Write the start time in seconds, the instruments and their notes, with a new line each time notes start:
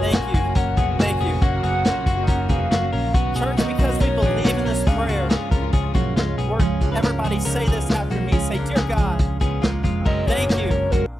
Already playing: picked electric bass F#1, string section C#3 F#3 A#3 F#4, steel-string acoustic guitar F#3 A#3 C#4 F#4, clean electric guitar B3 G#4, soft synth lead C#5
0.12 steel-string acoustic guitar F#3 A#3 C#4 F#4, clean electric guitar A#3 F#4, soft synth lead G#5, snare, closed hi-hat
0.34 picked electric bass F#1, clean electric guitar A#3 F#4, kick, closed hi-hat
0.44 steel-string acoustic guitar A#3 C#4 F#4
0.55 picked electric bass F#1, clean electric guitar C#4 A#4, soft synth lead F#5, kick, closed hi-hat
0.76 picked electric bass F1, steel-string acoustic guitar F#3 A#3 C#4 F#4, clean electric guitar B3 G#4, kick, closed hi-hat
0.99 picked electric bass F#1, clean electric guitar A#3 F#4, soft synth lead G#5, snare, closed hi-hat
1.09 steel-string acoustic guitar A#3 C#4 F#4
1.20 picked electric bass F1, clean electric guitar B3 G#4, open hi-hat
1.41 picked electric bass F#1, steel-string acoustic guitar F#3 A#3 C#4 F#4, clean electric guitar A#3 F#4, soft synth lead F#5, kick, closed hi-hat
1.63 picked electric bass F#1, clean electric guitar B3 G#4, soft synth lead F#5, closed hi-hat
1.85 steel-string acoustic guitar F#3 A#3 C#4 F#4, clean electric guitar A#3 F#4, snare, closed hi-hat
2.06 picked electric bass F#1, clean electric guitar A#3 F#4, kick, closed hi-hat
2.16 steel-string acoustic guitar A#3 C#4 F#4
2.27 picked electric bass F#1, clean electric guitar C#4 A#4, soft synth lead F#5, kick, closed hi-hat
2.48 picked electric bass F1, steel-string acoustic guitar F#3 A#3 C#4 F#4, clean electric guitar B3 G#4, soft synth lead F5, kick, closed hi-hat
2.71 picked electric bass F#1, clean electric guitar A#3 F#4, snare, closed hi-hat
2.81 steel-string acoustic guitar A#3 C#4 F#4
2.93 picked electric bass A#1, clean electric guitar C#4 A#4, open hi-hat
3.14 picked electric bass B1, steel-string acoustic guitar D#3 B3 C#4 F#4, string section B3 D#4, clean electric guitar B3 F#4, soft synth lead F#5, kick, closed hi-hat
3.36 picked electric bass B1, clean electric guitar B3 G#4, closed hi-hat
3.57 steel-string acoustic guitar D#3 B3 C#4 F#4, clean electric guitar B3 F#4, soft synth lead D#5, snare, closed hi-hat
3.79 picked electric bass B1, clean electric guitar A#3 F#4, kick, closed hi-hat
3.89 steel-string acoustic guitar B3 C#4 F#4
4.00 picked electric bass B1, clean electric guitar C#4 A#4, soft synth lead C#5, kick, closed hi-hat
4.21 picked electric bass A#1, steel-string acoustic guitar D#3 B3 C#4 F#4, clean electric guitar B3 G#4, kick, closed hi-hat
4.44 picked electric bass B1, clean electric guitar B3 F#4, soft synth lead C#5, snare, closed hi-hat
4.54 steel-string acoustic guitar B3 C#4 F#4
4.65 picked electric bass B1, clean electric guitar C#4 A#4, open hi-hat
4.86 picked electric bass C#2, string section C#3 F3 G#3 F4, steel-string acoustic guitar F3 G#3 C#4 F4, clean electric guitar C#4 G#4, soft synth lead F5, kick, closed hi-hat
5.09 picked electric bass C#2, clean electric guitar A#3 F#4, closed hi-hat
5.29 steel-string acoustic guitar F3 G#3 C#4 F4, clean electric guitar C#4 G#4, snare, closed hi-hat
5.51 picked electric bass C#2, clean electric guitar C#4 A#4, kick, closed hi-hat
5.62 steel-string acoustic guitar G#3 C#4 F4
5.72 picked electric bass C#2, clean electric guitar C#4 G#4, kick, closed hi-hat
5.94 picked electric bass B1, steel-string acoustic guitar F3 G#3 C#4 F4, clean electric guitar A#3 F#4, kick, closed hi-hat
6.16 picked electric bass C#2, clean electric guitar G#3 F4, snare, closed hi-hat
6.26 steel-string acoustic guitar G#3 C#4 F4
6.38 picked electric bass B1, clean electric guitar B3 G#4, closed hi-hat
6.59 picked electric bass C#2, steel-string acoustic guitar C#3 F3 G#3 C#4 F4, clean electric guitar C#4 G#4, kick, closed hi-hat
6.80 picked electric bass C#2, steel-string acoustic guitar F3 G#3 C#4 F4, kick, closed hi-hat
6.92 clean electric guitar D#4 B4
7.02 picked electric bass C#2, clean electric guitar C#4 A#4, snare, closed hi-hat
7.23 picked electric bass C#2, steel-string acoustic guitar F3 G#3 C#4 F4, clean electric guitar B3 G#4, closed hi-hat
7.45 picked electric bass C#2, clean electric guitar C#4 A#4, closed hi-hat
7.66 picked electric bass C#2, steel-string acoustic guitar F3 G#3 C#4 F4, clean electric guitar B3 G#4, kick, closed hi-hat
7.88 picked electric bass C#2, steel-string acoustic guitar F3 G#3 C#4 F4, clean electric guitar G#3 F4, snare, closed hi-hat
8.10 picked electric bass B1, steel-string acoustic guitar F3 G#3 C#4 F4, clean electric guitar A#3 F#4, closed hi-hat
8.32 picked electric bass C#2, steel-string acoustic guitar C#3 F3 G#3 C#4 F4, clean electric guitar C#4 G#4, kick, closed hi-hat
8.53 picked electric bass C#2, steel-string acoustic guitar F3 G#3 C#4 F4, clean electric guitar C#4 A#4, closed hi-hat
8.76 picked electric bass C#2, clean electric guitar C#4 G#4, snare, closed hi-hat
8.96 picked electric bass C#2, steel-string acoustic guitar F3 G#3 C#4 F4, kick, closed hi-hat
9.19 picked electric bass C#2, kick, closed hi-hat
9.40 picked electric bass C#2, steel-string acoustic guitar F3 G#3 C#4 F4, clean electric guitar B3 G#4, kick, closed hi-hat
9.62 picked electric bass C#2, steel-string acoustic guitar F3 G#3 C#4 F4, clean electric guitar G#3 F4, snare, closed hi-hat
9.83 picked electric bass F1, steel-string acoustic guitar F3 G#3 C#4 F4, clean electric guitar G#3 F4, kick, closed hi-hat
10.05 picked electric bass F#1, steel-string acoustic guitar G#3 C#4 F#4 A#4, clean electric guitar C#4 A#4, soft synth lead D#5, kick, crash
10.27 clean electric guitar B3 G#4, soft synth lead C#5, kick, closed hi-hat
10.38 picked electric bass F#1, steel-string acoustic guitar C#4 F#4 A#4
10.49 picked electric bass F#1, clean electric guitar A#3 F#4, snare, closed hi-hat
10.59 steel-string acoustic guitar F#3 G#3 C#4 F#4 A#4
10.71 picked electric bass F#1, clean electric guitar C#4 A#4, kick, closed hi-hat
10.91 picked electric bass F#1, steel-string acoustic guitar F#3 G#3 C#4 F#4 A#4, clean electric guitar A#3 F#4, soft synth lead A#4, kick, closed hi-hat